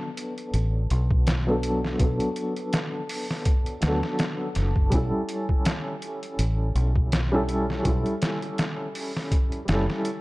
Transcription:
Already playing: felt piano F#3 B3 D4 A4
0.17 closed hi-hat
0.38 closed hi-hat
0.54 fingered electric bass A1, closed hi-hat
0.90 fingered electric bass B1, closed hi-hat
1.11 kick
1.27 snare, closed hi-hat
1.47 felt piano F#3 B3 D4 A4
1.63 closed hi-hat
1.84 snare
1.98 fingered electric bass B1, felt piano F#3 B3, kick, closed hi-hat
2.02 felt piano D4 A4
2.20 closed hi-hat
2.36 closed hi-hat
2.56 closed hi-hat
2.73 snare, closed hi-hat
3.09 open hi-hat
3.31 snare
3.45 kick, closed hi-hat
3.66 closed hi-hat
3.81 fingered electric bass D2, felt piano F#3 B3, snare, closed hi-hat
3.85 felt piano D4 A4
4.03 snare
4.19 snare, closed hi-hat
4.55 fingered electric bass F#1, snare, closed hi-hat
4.76 kick
4.90 fingered electric bass B1, felt piano G3 C#4, kick, closed hi-hat
4.95 felt piano E4 A4
5.29 closed hi-hat
5.49 kick
5.65 snare, closed hi-hat
6.02 closed hi-hat
6.23 closed hi-hat
6.39 fingered electric bass A1, closed hi-hat
6.75 fingered electric bass B1, closed hi-hat
6.96 kick
7.12 snare, closed hi-hat
7.32 felt piano G3 C#4 E4 A4
7.49 closed hi-hat
7.70 snare
7.83 fingered electric bass B1, felt piano G3 C#4, kick, closed hi-hat
7.87 felt piano E4 A4
8.06 closed hi-hat
8.22 snare, closed hi-hat
8.42 closed hi-hat
8.58 snare, closed hi-hat
8.95 open hi-hat
9.17 snare
9.32 kick, closed hi-hat
9.52 closed hi-hat
9.65 fingered electric bass F#1, felt piano G3 C#4, snare, closed hi-hat
9.70 felt piano E4 A4
9.90 snare
10.05 closed hi-hat

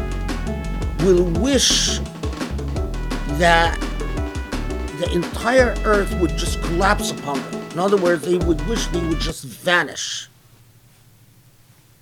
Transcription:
Already playing: detuned saw bass F#1, analog synth pad E3 A3 G#5, muted trumpet G#4
0.12 snare, closed hi-hat, ride
0.21 ride
0.29 detuned saw bass E1, muted trumpet F#4, snare, closed hi-hat, ride
0.46 detuned saw bass C#2, fm electric piano A3 F#4 G#4 E5, muted trumpet A4, closed hi-hat, ride
0.64 detuned saw bass F#1, closed hi-hat, ride
0.74 snare
0.81 kick, closed hi-hat, ride, high bongo
1.00 snare, closed hi-hat, ride
1.09 snare, ride
1.17 snare, closed hi-hat, ride, high bongo
1.27 snare
1.34 fm electric piano A3 F#4 G#4 E5, kick, closed hi-hat, ride
1.44 snare
1.53 kick, snare, closed hi-hat, ride
1.62 snare
1.70 detuned saw bass E1, snare, closed hi-hat, ride
1.87 detuned saw bass C#2, fm electric piano A3 F#4 G#4 E5, snare, closed hi-hat, ride
1.97 snare
2.06 snare, closed hi-hat, open hi-hat
2.15 snare
2.23 kick, snare, closed hi-hat, ride, high bongo
2.33 snare, ride
2.37 snare, ride
2.41 snare, closed hi-hat, ride
2.50 detuned saw bass C#2, kick, snare
2.58 closed hi-hat, ride, high bongo
2.68 snare
2.75 detuned saw bass E1, fm electric piano D4 F#4 G4 E5, analog synth pad D4 F#4 G4, kick, closed hi-hat, ride
2.94 muted trumpet B4, snare, closed hi-hat, ride
3.03 ride
3.11 detuned saw bass D1, snare, closed hi-hat, ride
3.28 detuned saw bass B1, fm electric piano D4 F#4 G4 E5, closed hi-hat, ride
3.47 detuned saw bass E1, muted trumpet D5, closed hi-hat, ride
3.56 snare
3.64 kick, closed hi-hat, ride, high bongo
3.82 snare, closed hi-hat, ride
3.91 snare, ride
4.00 muted trumpet C#5, snare, closed hi-hat, ride, high bongo
4.09 snare
4.16 fm electric piano D4 F#4 G4 E5, muted trumpet B4, kick, closed hi-hat, ride
4.26 snare
4.35 kick, snare, closed hi-hat, ride
4.44 snare
4.53 detuned saw bass D1, muted trumpet A4, snare, closed hi-hat, ride
4.69 detuned saw bass B1, fm electric piano D4 F#4 G4 E5, snare, closed hi-hat, ride
4.79 snare
4.88 muted trumpet B4, snare, closed hi-hat, open hi-hat
5.05 kick, closed hi-hat, ride, high bongo
5.23 snare, closed hi-hat, ride
5.32 kick, snare
5.41 analog synth pad E3 A3 G#4, muted trumpet E5, closed hi-hat, ride, high bongo
5.50 snare
5.58 detuned saw bass F#1, fm electric piano A3 F#4 G#4 E5, kick, closed hi-hat, ride
5.76 snare, closed hi-hat, ride
5.85 ride
5.94 detuned saw bass E1, snare, closed hi-hat, ride
6.10 detuned saw bass C#2, fm electric piano A3 F#4 G#4 E5, closed hi-hat, ride
6.29 detuned saw bass F#1, closed hi-hat, ride
6.38 snare
6.47 kick, closed hi-hat, ride, high bongo
6.64 snare, closed hi-hat, ride
6.74 snare, ride
6.82 snare, closed hi-hat, ride, high bongo
6.91 snare
6.99 fm electric piano A3 F#4 G#4 E5, closed hi-hat, ride
7.09 snare
7.17 snare, closed hi-hat, ride
7.27 snare
7.35 snare, closed hi-hat, ride
7.52 fm electric piano A3 F#4 G#4 E5, snare, closed hi-hat, ride
7.62 snare
7.70 snare, closed hi-hat, open hi-hat
7.80 snare
7.88 snare, closed hi-hat, ride, high bongo
7.97 snare, ride
8.06 snare, closed hi-hat, ride
8.15 snare
8.23 closed hi-hat, ride, high bongo
8.33 high bongo
8.40 detuned saw bass E1, fm electric piano D4 F#4 G4 E5, kick, closed hi-hat, ride
8.59 muted trumpet B4, snare, closed hi-hat, ride
8.68 ride
8.76 detuned saw bass D1, snare, closed hi-hat, ride
8.93 detuned saw bass B1, fm electric piano D4 F#4 G4 E5, muted trumpet C#5, closed hi-hat, ride
9.03 snare
9.11 detuned saw bass E1, muted trumpet D5, closed hi-hat, ride
9.21 snare

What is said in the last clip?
will wish that the entire earth would just collapse upon them. In other words, they would wish they would just vanish.